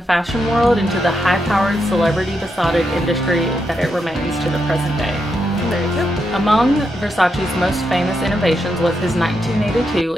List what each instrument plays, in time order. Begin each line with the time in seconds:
0.29 fingered electric bass D1, distorted electric guitar D2 D3, kick, crash
0.63 fingered electric bass G1, distorted electric guitar G2 G3, kick, crash
0.87 fingered electric bass F1, distorted electric guitar F2 F3, crash
1.22 crash
1.45 fingered electric bass G#1, distorted electric guitar G#2 G#3, kick, snare, crash
1.81 crash
2.04 fingered electric bass D1, distorted electric guitar D2, crash
2.40 crash
2.63 fingered electric bass D1, distorted electric guitar D2 D3, kick, crash
2.98 fingered electric bass C2, distorted electric guitar C3 C4, kick, crash
3.23 crash
3.57 fingered electric bass D1, distorted electric guitar D2, crash
3.81 snare, crash
4.15 fingered electric bass D2, distorted electric guitar D3 D4, kick, crash
4.40 crash
4.75 crash
4.97 fingered electric bass D1, distorted electric guitar D2 D3, kick, crash
5.33 fingered electric bass G1, distorted electric guitar G2 G3, kick, crash
5.57 fingered electric bass F1, distorted electric guitar F2 F3, crash
5.92 crash
6.16 fingered electric bass G#1, distorted electric guitar G#2 G#3, kick, snare, crash
6.51 crash
6.66 snare
6.75 fingered electric bass D1, distorted electric guitar D2, crash
7.10 crash
7.34 fingered electric bass D1, distorted electric guitar D2 D3, kick, crash
7.69 fingered electric bass C2, distorted electric guitar C3 C4, kick, crash
7.93 crash
8.27 fingered electric bass F1, distorted electric guitar F2 F3, kick, crash
8.51 snare, crash
8.86 crash
9.00 snare
9.09 fingered electric bass A1, distorted electric guitar A2 A3, kick, crash
9.46 snare
9.56 floor tom
9.68 fingered electric bass D1, distorted electric guitar D2 D3, kick, crash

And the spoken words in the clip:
fashion world into the high powered, celebrity besotted industry that it remains to the present day. There you go. Among Versace's most famous innovations was his 1982